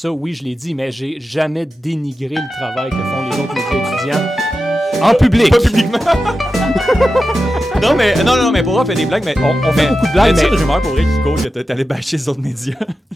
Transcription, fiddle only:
0, 0, Header, 1, 2, 480
1, 0, Start_track
1, 0, Key_signature, 1, "major"
1, 0, Tempo, 402955
1, 1547, Time_signature, 4, 2, 24, 8
1, 13648, End_track
2, 0, Start_track
2, 0, Title_t, "Fiddle"
2, 0, Program_c, 0, 110
2, 3469, Note_on_c, 0, 67, 72
2, 4213, Note_off_c, 0, 67, 0
2, 4258, Note_on_c, 0, 67, 66
2, 4417, Note_off_c, 0, 67, 0
2, 4431, Note_on_c, 0, 67, 71
2, 4647, Note_off_c, 0, 67, 0
2, 4669, Note_on_c, 0, 71, 56
2, 4724, Note_off_c, 0, 71, 0
2, 4731, Note_on_c, 0, 71, 81
2, 4810, Note_off_c, 0, 71, 0
2, 4890, Note_on_c, 0, 74, 71
2, 5189, Note_off_c, 0, 74, 0
2, 5206, Note_on_c, 0, 78, 84
2, 5368, Note_off_c, 0, 78, 0
2, 5375, Note_on_c, 0, 74, 74
2, 6126, Note_off_c, 0, 74, 0
2, 13648, End_track
0, 0, End_of_file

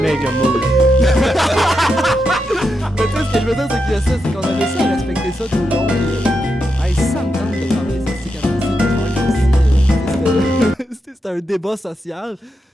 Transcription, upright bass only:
0, 0, Header, 1, 2, 480
1, 0, Start_track
1, 0, Tempo, 363636
1, 99, Time_signature, 4, 2, 24, 8
1, 14174, End_track
2, 0, Start_track
2, 0, Title_t, "Upright bass"
2, 0, Program_c, 0, 32
2, 0, Note_on_c, 0, 31, 86
2, 737, Note_off_c, 0, 31, 0
2, 817, Note_on_c, 0, 36, 96
2, 1487, Note_off_c, 0, 36, 0
2, 1530, Note_on_c, 0, 41, 86
2, 2656, Note_off_c, 0, 41, 0
2, 2723, Note_on_c, 0, 34, 93
2, 3399, Note_off_c, 0, 34, 0
2, 3449, Note_on_c, 0, 31, 94
2, 4575, Note_off_c, 0, 31, 0
2, 4636, Note_on_c, 0, 36, 90
2, 5315, Note_off_c, 0, 36, 0
2, 5355, Note_on_c, 0, 41, 94
2, 6488, Note_off_c, 0, 41, 0
2, 6566, Note_on_c, 0, 34, 87
2, 7240, Note_off_c, 0, 34, 0
2, 7273, Note_on_c, 0, 31, 92
2, 8408, Note_off_c, 0, 31, 0
2, 8486, Note_on_c, 0, 36, 94
2, 9160, Note_off_c, 0, 36, 0
2, 9207, Note_on_c, 0, 41, 89
2, 10335, Note_off_c, 0, 41, 0
2, 10401, Note_on_c, 0, 34, 91
2, 11078, Note_off_c, 0, 34, 0
2, 11125, Note_on_c, 0, 31, 91
2, 12254, Note_off_c, 0, 31, 0
2, 12331, Note_on_c, 0, 36, 97
2, 13003, Note_off_c, 0, 36, 0
2, 13052, Note_on_c, 0, 41, 90
2, 14174, Note_off_c, 0, 41, 0
2, 14174, End_track
0, 0, End_of_file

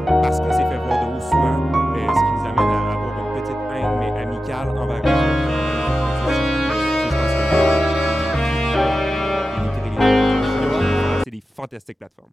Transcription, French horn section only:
0, 0, Header, 1, 2, 480
1, 0, Start_track
1, 0, Key_signature, -5, "major"
1, 0, Tempo, 824176
1, 55, Time_signature, 6, 3, 24, 8
1, 6544, End_track
2, 0, Start_track
2, 0, Title_t, "French horn section"
2, 0, Program_c, 0, 60
2, 0, Note_on_c, 0, 58, 57
2, 58, Note_on_c, 0, 63, 58
2, 59, Note_on_c, 0, 54, 62
2, 60, Note_on_c, 0, 66, 69
2, 759, Note_off_c, 0, 58, 0
2, 773, Note_off_c, 0, 63, 0
2, 774, Note_off_c, 0, 54, 0
2, 774, Note_off_c, 0, 66, 0
2, 779, Note_on_c, 0, 49, 46
2, 780, Note_on_c, 0, 65, 59
2, 782, Note_on_c, 0, 55, 53
2, 783, Note_on_c, 0, 58, 55
2, 1494, Note_off_c, 0, 49, 0
2, 1494, Note_on_c, 0, 68, 64
2, 1495, Note_off_c, 0, 65, 0
2, 1496, Note_off_c, 0, 55, 0
2, 1499, Note_on_c, 0, 63, 60
2, 1503, Note_on_c, 0, 56, 63
2, 2924, Note_off_c, 0, 58, 0
2, 2926, Note_off_c, 0, 68, 0
2, 2928, Note_off_c, 0, 63, 0
2, 2930, Note_off_c, 0, 56, 0
2, 6544, End_track
0, 0, End_of_file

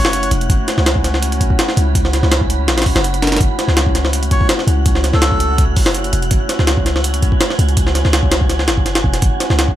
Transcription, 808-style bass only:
0, 0, Header, 1, 2, 480
1, 0, Start_track
1, 0, Key_signature, 3, "minor"
1, 0, Tempo, 363636
1, 655, Time_signature, 4, 2, 24, 8
1, 12883, End_track
2, 0, Start_track
2, 0, Title_t, "808-style bass"
2, 0, Program_c, 0, 38
2, 0, Note_on_c, 0, 30, 88
2, 397, Note_off_c, 0, 30, 0
2, 414, Note_on_c, 0, 28, 104
2, 632, Note_off_c, 0, 28, 0
2, 654, Note_on_c, 0, 30, 103
2, 769, Note_off_c, 0, 30, 0
2, 1025, Note_on_c, 0, 37, 80
2, 1963, Note_off_c, 0, 37, 0
2, 2337, Note_on_c, 0, 37, 102
2, 2923, Note_off_c, 0, 37, 0
2, 2941, Note_on_c, 0, 37, 79
2, 3534, Note_on_c, 0, 33, 85
2, 3554, Note_off_c, 0, 37, 0
2, 3774, Note_on_c, 0, 37, 80
2, 3794, Note_off_c, 0, 33, 0
2, 3889, Note_off_c, 0, 37, 0
2, 3899, Note_on_c, 0, 30, 108
2, 4475, Note_off_c, 0, 30, 0
2, 4494, Note_on_c, 0, 30, 104
2, 4609, Note_off_c, 0, 30, 0
2, 4856, Note_on_c, 0, 37, 79
2, 5799, Note_off_c, 0, 37, 0
2, 6167, Note_on_c, 0, 37, 102
2, 6758, Note_off_c, 0, 37, 0
2, 6779, Note_on_c, 0, 37, 81
2, 7611, Note_on_c, 0, 30, 92
2, 7631, Note_off_c, 0, 37, 0
2, 8075, Note_off_c, 0, 30, 0
2, 8092, Note_on_c, 0, 28, 102
2, 8311, Note_off_c, 0, 28, 0
2, 8332, Note_on_c, 0, 30, 99
2, 8448, Note_off_c, 0, 30, 0
2, 8701, Note_on_c, 0, 37, 79
2, 9641, Note_off_c, 0, 37, 0
2, 10017, Note_on_c, 0, 37, 109
2, 10603, Note_off_c, 0, 37, 0
2, 10625, Note_on_c, 0, 37, 80
2, 11455, Note_on_c, 0, 30, 90
2, 11475, Note_off_c, 0, 37, 0
2, 11917, Note_off_c, 0, 30, 0
2, 11935, Note_on_c, 0, 28, 97
2, 12152, Note_off_c, 0, 28, 0
2, 12176, Note_on_c, 0, 30, 102
2, 12290, Note_off_c, 0, 30, 0
2, 12541, Note_on_c, 0, 37, 79
2, 12883, Note_off_c, 0, 37, 0
2, 12883, End_track
0, 0, End_of_file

